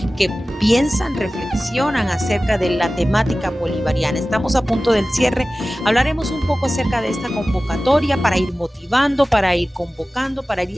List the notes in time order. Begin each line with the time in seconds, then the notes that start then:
0.02 A#1, davul low
0.16 davul high
0.27 F3 A#3 C#4 F4 A5
0.48 F2 A#5, davul high
0.71 F3 A#3 C#4 F4, davul high
0.92 A#1 C6, davul low
1.04 davul high
1.13 F3 A#3 C#4 F4 A#5, davul high
1.33 F3 A#3 C#4 F4 A5, davul high
1.53 A#1 F5, davul low
1.65 davul high
1.77 F3 A#3 C#4 F4, davul high
1.96 F2 F#5, davul high
2.20 F3 A#3 C#4 F4, davul high
2.40 A#1 F5, davul low
2.52 davul high
2.63 F3 A#3 C#4 F4 D#5, davul high
2.81 F3 A#3 C#4 F4 F5, davul high
3.00 C2 D#5, davul low
3.14 davul high
3.25 F#3 C4 D#4 F#4 C#5, davul high
3.44 F#2 C5, davul high
3.68 F#3 C4 D#4 F#4, davul high
3.87 C2, davul low
3.99 davul high
4.09 F#3 C4 D#4 F#4, davul high
4.29 F#3 C4 D#4 F#4
4.49 A#1, davul low
4.61 davul high
4.66 C#6
4.73 F3 A#3 C#4 F4 C6, davul high
4.83 davul high
4.92 F2, davul high
5.17 F3 A#3 C#4 F4 A#5, davul high
5.28 davul high
5.38 A#1 A5, davul low
5.49 davul high
5.58 F3 A#3 C#4 F4 A#5, davul high
5.68 davul high
5.77 F3 A#3 C#4 F4 C6, davul high
5.88 davul high
5.98 A#1 C#6, davul low
6.10 davul high
6.22 F3 A#3 C#4 F4 C6, davul high
6.42 F2, davul high
6.64 F3 A#3 C#4 A#5, davul high
6.69 F4
6.84 A#1 C6, davul low
6.97 davul high
7.07 F3 A#3 C#4 F4 C#6, davul high
7.27 F3 A#3 C#4 F4 D#6, davul high
7.41 D#6
7.47 A#1 C#6, davul low
7.59 davul high
7.71 F3 A#3 C#4 F4, davul high
7.91 F2, davul high
8.14 F3 A#3 C#4 F4, davul high
8.35 A#1 C6, davul low
8.46 davul high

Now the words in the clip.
que piensan, reflexionan acerca de la temática bolivariana. Estamos a punto del cierre. Hablaremos un poco acerca de esta convocatoria para ir motivando, para ir convocando, para ir